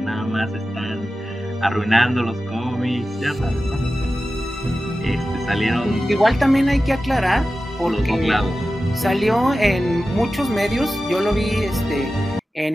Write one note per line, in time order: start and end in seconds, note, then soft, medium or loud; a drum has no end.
0.06 3.15 G2 soft
0.06 0.18 G3 medium
0.06 3.36 G3 medium
0.06 3.35 A#3 medium
0.06 2.98 A#3 medium
0.06 3.35 G4 medium
0.06 3.16 G4 soft
0.06 3.16 A#4 soft
0.06 3.36 D5 medium
0.06 reverse cymbal soft
0.48 0.60 D4 soft
0.68 0.80 G3 medium
1.31 1.43 G3 medium
1.52 1.64 A#3 soft
1.73 1.85 G3 medium
1.94 2.06 D4 soft
2.15 2.27 D4 soft
2.35 2.48 G3 medium
2.56 2.68 A#3 medium
2.77 2.89 D4 soft
2.98 3.10 G3 medium
3.19 3.31 G4 soft
3.38 3.47 E1 medium
3.38 3.47 E2 medium
3.38 3.52 E3 medium
3.38 6.69 G3 medium
3.38 3.59 B3 medium
3.38 5.02 E4 medium
3.38 6.69 G4 medium
3.38 6.69 E5 medium
3.38 5.02 E6 medium
3.38 taiko medium
3.38 sub drop medium
3.80 3.88 E1 soft
3.80 3.89 E2 soft
3.80 3.90 E3 soft
3.80 3.94 B3 medium
4.02 4.10 E2 medium
4.02 4.14 E3 medium
4.02 4.21 B3 medium
4.02 taiko medium
4.64 4.72 E1 medium
4.64 4.73 E2 medium
4.64 4.77 E3 medium
4.64 4.84 B3 medium
4.64 taiko medium
4.84 4.94 E2 soft
4.84 4.92 G3 soft
4.84 4.97 G3 medium
5.05 5.13 E1 medium
5.05 5.14 E2 medium
5.05 5.18 E3 medium
5.05 5.25 B3 medium
5.05 5.88 B3 medium
5.05 5.45 G5 medium
5.05 5.88 B5 medium
5.05 taiko medium
5.27 5.35 E2 soft
5.27 5.35 G3 soft
5.27 5.39 B3 medium
5.47 5.56 E1 soft
5.47 5.56 E2 soft
5.47 5.56 E3 soft
5.47 5.60 B3 medium
5.47 6.73 F#5 medium
5.68 5.77 E2 medium
5.68 5.81 E3 medium
5.68 5.88 B3 medium
5.89 5.97 E1 soft
5.89 5.98 E2 soft
5.89 5.97 G3 soft
5.89 6.02 G3 medium
5.89 6.30 C4 medium
5.89 6.30 C6 medium
6.09 6.18 E2 soft
6.09 6.17 E3 soft
6.09 6.23 B3 medium
6.29 6.39 E1 medium
6.29 6.39 E2 medium
6.29 6.44 E3 medium
6.29 6.50 B3 medium
6.29 6.52 D4 medium
6.29 6.51 D6 medium
6.29 taiko medium
6.51 6.60 E2 soft
6.51 6.59 G3 soft
6.51 6.73 C4 medium
6.51 6.65 E4 medium
6.51 6.72 C6 medium
6.71 6.81 E1 medium
6.71 6.81 E2 medium
6.71 6.85 E3 medium
6.71 10.03 G3 medium
6.71 6.91 B3 medium
6.71 7.95 B3 medium
6.71 10.02 B3 medium
6.71 10.01 G4 medium
6.71 10.02 G4 medium
6.71 9.18 E5 medium
6.71 10.02 E5 medium
6.71 7.97 B5 medium
6.71 taiko loud
7.13 7.23 E1 soft
7.13 7.23 E2 soft
7.13 7.21 E3 soft
7.13 7.27 B3 medium
7.35 7.44 E2 medium
7.35 7.47 E3 medium
7.35 7.54 B3 medium
7.35 taiko medium
7.97 8.06 E1 medium
7.97 8.06 E2 medium
7.97 8.10 E3 medium
7.97 8.38 A3 medium
7.97 8.17 B3 medium
7.97 8.38 A5 medium
7.97 taiko medium
8.18 8.26 E2 medium
8.18 8.31 G3 medium
8.18 8.26 G3 soft
8.18 taiko low-mid soft
8.38 8.47 E1 medium
8.38 8.48 E2 medium
8.38 8.51 E3 medium
8.38 8.58 B3 medium
8.38 8.80 B3 medium
8.38 8.81 B5 medium
8.38 taiko medium
8.60 8.68 E2 soft
8.60 8.68 G3 medium
8.60 8.72 B3 medium
8.80 8.90 E1 soft
8.80 8.89 E2 soft
8.80 8.88 E3 soft
8.80 8.93 B3 medium
8.80 9.63 B3 medium
8.80 9.63 B5 medium
8.80 taiko low-mid medium
9.01 9.09 E2 medium
9.01 9.14 E3 medium
9.01 9.21 B3 medium
9.22 9.32 E1 medium
9.22 9.31 E2 soft
9.22 9.30 G3 medium
9.22 9.35 G3 medium
9.22 9.64 G5 medium
9.43 9.52 E2 medium
9.43 9.52 E3 medium
9.43 9.56 B3 medium
9.63 9.73 E1 medium
9.63 9.72 E2 medium
9.63 9.76 E3 medium
9.63 9.84 B3 medium
9.63 10.07 A5 medium
9.63 taiko medium
9.84 9.93 E2 soft
9.84 9.94 G3 medium
9.84 9.97 E4 medium
10.05 10.15 G1 medium
10.05 10.14 G2 medium
10.05 12.39 G3 medium
10.05 10.18 G3 medium
10.05 12.39 A#3 medium
10.05 10.26 A#3 medium
10.05 11.69 D4 medium
10.05 12.39 G4 medium
10.05 12.39 G5 medium
10.05 10.48 A#5 medium
10.05 11.69 D6 medium
10.05 taiko loud
10.47 10.56 G1 soft
10.47 10.56 G2 medium
10.47 10.57 D3 soft
10.47 10.59 D4 medium
10.47 10.90 G5 medium
10.68 10.77 G2 medium
10.68 10.81 G3 medium
10.68 10.88 A#3 medium
10.68 taiko medium
10.90 11.73 D5 medium
11.31 11.39 G1 medium
11.31 11.39 G2 medium
11.31 11.43 G3 loud
11.31 11.51 A#3 medium
11.31 taiko medium
11.51 11.60 G2 medium
11.51 11.60 G3 medium
11.51 11.64 A#3 medium
11.51 taiko low-mid soft
11.72 11.81 G1 medium
11.72 11.81 G2 medium
11.72 11.85 G3 medium
11.72 11.92 A#3 medium
11.72 12.39 A#3 medium
11.72 12.15 E5 medium
11.72 12.39 A#5 medium
11.72 taiko medium
11.93 12.02 G2 medium
11.93 12.02 G3 medium
11.93 12.06 D4 medium
12.14 12.22 G1 soft
12.14 12.23 G2 medium
12.14 12.23 D3 medium
12.14 12.27 D4 medium
12.14 12.39 D5 medium
12.14 taiko low-mid medium
12.34 12.39 G2 medium
12.34 12.39 G3 medium
12.34 12.39 A#3 medium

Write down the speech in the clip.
nada más están arruinando los cómics, ya sabes, ¿no? Este, salieron... Igual también hay que aclarar, porque los dos lados salió en muchos medios, yo lo vi este, en